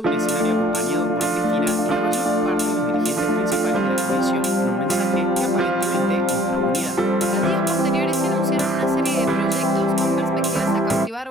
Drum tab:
HH |-o-o-o-o|-o-o-o-o|-o-o-o-o|-o-o-o-o|

HH |-o-o-o-o|-o-o-o-o|